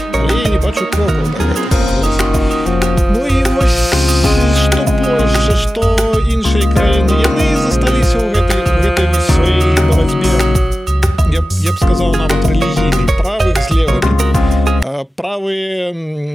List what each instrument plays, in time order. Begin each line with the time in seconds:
Already playing: alto saxophone D#4, riser
0.13 sub bass A#1, tine electric piano F#3 C#4 D#4 A#4, clean electric guitar A#4 C#5, shaker
0.29 finger snap, cross-stick, high agogo, shaker
0.45 sub bass C#2, clean electric guitar A#4 D#5, kick, shaker
0.62 shaker
0.77 clean electric guitar A#4 C#5, high agogo, shaker
0.93 sub bass D#2, finger snap, cross-stick, shaker
1.08 sub bass D#3, clean electric guitar F#4 A#4, kick, high agogo, low woodblock, shaker
1.25 shaker
1.40 sub bass D#2, tine electric piano F#3 C#4 D#4 A#4, clean electric guitar F4 G#4, shaker
1.56 clean electric guitar F4 G#4, high agogo, shaker
1.71 sub bass F#1, alto saxophone F3, tine electric piano A#3 C#4 F4 A#4, kick, crash, impact, shaker
1.88 shaker
2.03 alto saxophone D#3, high agogo, shaker
2.19 tine electric piano A#3 C#4 F4 F#4, finger snap, cross-stick, shaker
2.34 kick, low woodblock, shaker
2.51 high agogo, shaker
2.66 sub bass F1, tine electric piano F3 A#3 C#4 F#4, alto saxophone F3, shaker
2.82 finger snap, cross-stick, high agogo, shaker
2.97 kick, shaker
3.14 shaker
3.29 sub bass G#1, alto saxophone F3, mid tom, high agogo, shaker
3.45 finger snap, cross-stick, shaker
3.61 sub bass A#1, kick, high agogo, shaker
3.77 shaker
3.92 sub bass C#2, tine electric piano C#3 G#3 C4 F4, finger snap, cross-stick, shaker
4.09 high agogo, shaker
4.24 tine electric piano C#3 G#3 C4 F4, alto saxophone G#3, kick, shaker
4.40 shaker
4.56 high agogo, shaker
4.72 tine electric piano C#3 G#3 C4 F4, finger snap, cross-stick, shaker
4.87 alto saxophone G#3, kick, low woodblock, shaker
5.03 high agogo, shaker
5.18 sub bass A#1, tine electric piano C#3 G#3 C4 F4, shaker
5.34 finger snap, cross-stick, high agogo, shaker
5.50 kick, shaker
5.67 shaker
5.82 sub bass G#1, mid tom, high agogo, shaker
5.98 finger snap, cross-stick, shaker
6.13 sub bass C2, kick, high agogo, shaker
6.30 shaker
6.44 sub bass C#2, tine electric piano C#3 G#3 A#3 F4, shaker
6.61 high agogo, shaker
6.76 tine electric piano C#3 G#3 A#3 F4, alto saxophone F3, kick, shaker
6.93 shaker
7.08 alto saxophone D#3, high agogo, shaker
7.24 tine electric piano C#3 G#3 A#3 F4, finger snap, cross-stick, shaker
7.39 kick, low woodblock, shaker
7.56 high agogo, shaker
7.71 sub bass A#1, tine electric piano C#3 G#3 A#3 F4, alto saxophone F3, shaker
7.87 finger snap, cross-stick, high agogo, shaker
8.03 kick, shaker
8.19 shaker
8.34 sub bass G#1, alto saxophone F3, mid tom, high agogo, shaker
8.50 finger snap, cross-stick, shaker
8.66 sub bass C#2, kick, high agogo, shaker
8.82 shaker
8.97 sub bass D#2, finger snap, cross-stick, shaker
9.14 high agogo, shaker
9.29 sub bass D#2, tine electric piano C#3 F#3 A#3 D#4, alto saxophone F#3, kick, shaker
9.45 shaker
9.61 high agogo, shaker
9.77 tine electric piano C#3 F#3 A#3 D#4, finger snap, cross-stick, shaker
9.92 alto saxophone F#3, kick, low woodblock, shaker
10.09 high agogo, shaker
10.23 sub bass A#1, tine electric piano C#3 F#3 A#3 D#4, open hi-hat, shaker
10.39 finger snap, cross-stick, high agogo, shaker
10.55 kick, shaker
10.72 shaker
10.87 sub bass C#2, high agogo, shaker
11.03 finger snap, cross-stick, mid tom, shaker
11.18 sub bass D#2, kick, high agogo, low woodblock, shaker
11.35 shaker
11.50 sub bass F#2, open hi-hat, shaker
11.66 high agogo, shaker
11.82 sub bass F#1, tine electric piano C#3 F#3 A#3 F4, kick, shaker
11.98 shaker
12.13 clean electric guitar F4 G#4, high agogo, shaker
12.29 tine electric piano C#3 F#3 A#3 F4, clean electric guitar F#4 A#4, finger snap, cross-stick, shaker
12.44 kick, low woodblock, shaker
12.61 clean electric guitar A#4 C#5, high agogo, shaker
12.76 sub bass F1, tine electric piano C#3 F#3 A#3 F4, clean electric guitar F#4 A#4, shaker
12.92 finger snap, cross-stick, high agogo, shaker
13.08 clean electric guitar A#4 C#5, kick, shaker
13.25 shaker
13.40 sub bass G#1, clean electric guitar C5 D#5, mid tom, high agogo, shaker
13.55 clean electric guitar C#5 F5, finger snap, cross-stick, shaker
13.71 sub bass A#1, kick, high agogo, shaker
13.87 tine electric piano C#3 F#3 A#3 F4, clean electric guitar A#4 C#5, shaker
14.02 sub bass C#2, tine electric piano C#3 G#3 C4 F4, finger snap, cross-stick, shaker
14.19 clean electric guitar F#4 A#4, high agogo, shaker
14.34 tine electric piano C#3 G#3 C4 F4, kick, shaker
14.51 shaker
14.66 clean electric guitar F4 G#4, high agogo, shaker